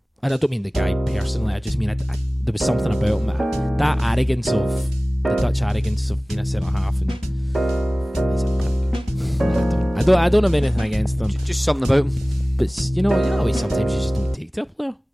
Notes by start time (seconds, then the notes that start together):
0.29 open hi-hat
0.74 C2 G3 C4 F4 A#4 D#5, closed hi-hat
1.06 open hi-hat
1.21 open hi-hat
1.67 C2, closed hi-hat
1.99 open hi-hat
2.14 open hi-hat
2.60 C2 G3 C4 F4 A#4 D#5, closed hi-hat
2.92 open hi-hat
3.06 open hi-hat
3.39 A#3 D#4 G#4 C#5 G5
3.52 C2, closed hi-hat
3.85 open hi-hat
3.99 open hi-hat
4.45 C2 G3 C4 F4 A#4 D#5, closed hi-hat
4.77 open hi-hat
4.92 open hi-hat
5.25 G3 C4 F4 A#4 D#5
5.38 C2, closed hi-hat
5.70 open hi-hat
5.84 open hi-hat
6.30 C2, closed hi-hat
6.62 kick, open hi-hat
6.77 open hi-hat
7.08 snare
7.22 C2, closed hi-hat
7.54 G3 C4 F4 A#4 D#5, open hi-hat
7.69 open hi-hat
8.15 C2 G3 C4 F4 A#4 D#5, closed hi-hat
8.47 open hi-hat
8.61 open hi-hat
8.93 snare
9.07 C2, closed hi-hat
9.39 F3 A#3 D#4 G#4 C#5, open hi-hat
9.54 F3 A#3 D#4 G#4 C#5, open hi-hat
10.00 C2, closed hi-hat
10.46 open hi-hat
10.62 snare
10.77 snare
10.93 C2, closed hi-hat
11.24 open hi-hat
11.39 open hi-hat
11.85 C2, closed hi-hat
12.17 kick, open hi-hat
12.31 open hi-hat
12.77 C2, closed hi-hat
13.09 G3 C4 F4 A#4 D#5, open hi-hat
13.23 open hi-hat
13.55 snare
13.70 C2 G3 C4 F4 A#4 D#5, closed hi-hat
14.01 open hi-hat
14.16 open hi-hat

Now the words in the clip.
And I don't mean the guy personally. I just mean I, I- there was something about him that, that arrogance of the Dutch arrogance of being a centre half, and well, he's a prick. nah, I don't. I don't. I don't have anything against him, Just something about him. but you know, you know, sometimes you just don't take to a player.